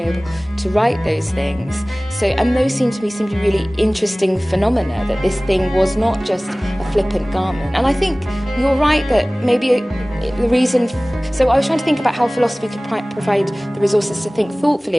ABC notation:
X:1
M:4/4
L:1/16
Q:1/4=146
K:C#m
V:1 name="Cello" clef=bass
F,2 E,2 G,2 G,2 E,3 E, F,2 z2 | G,2 ^B,4 C4 G,4 G,2 | F,2 E,2 G,2 F,4 E,4 D,2 | G,2 ^B,4 C4 G,4 G,2 |
F,2 E,2 G,2 G,2 E,3 E, F,2 z2 | G,2 ^B,4 C4 G,4 G,2 | F,2 E,2 G,2 F,4 E,4 D,2 | G,2 ^B,4 C4 G,4 G,2 |
F,2 E,2 G,2 G,2 E,3 E, F,2 z2 |]
V:2 name="Felt piano" clef=bass
z16 | z16 | z16 | G,2 C,2 G,2 C2 G,2 C2 F2 F2 |
G,2 C2 G,2 C2 G,2 C2 F2 F2 | G,2 ^B2 G,4 G,2 ^B,2 D2 D2 | G,2 ^B,2 G,2 B,2 G,2 B,2 D2 D2 | C,2 G,2 C,2 G,2 C,2 G,2 C2 C2 |
C,2 G,2 C,2 G,2 C,2 G,2 C2 C2 |]
V:3 name="808-style bass" clef=bass
C,,6- C,, C,3/2 C,,3/2 G,,2 C,,3 C, | C,,4 G,, C,, C,,3 C,3 z4 | C,,4 ^B,,, C,, z4 E,,2 C,,3 E,, | F,,,6 F,,,4 F,, F,,, z4 |
F,,,6- F,,, F,,3/2 F,,,3/2 C,,2 F,,,3 F,, | G,,,4 D,, G,,, G,,,3 G,,3 z4 | G,,,4 F,,, G,,, z4 ^B,,,2 G,,,3 B,,, | z16 |
z16 |]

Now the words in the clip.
able to write those things. So, and those seem to me seem to be really interesting phenomena, that this thing was not just a flippant garment. And I think you're right that maybe the reason. So I was trying to think about how philosophy could provide the resources to think thoughtfully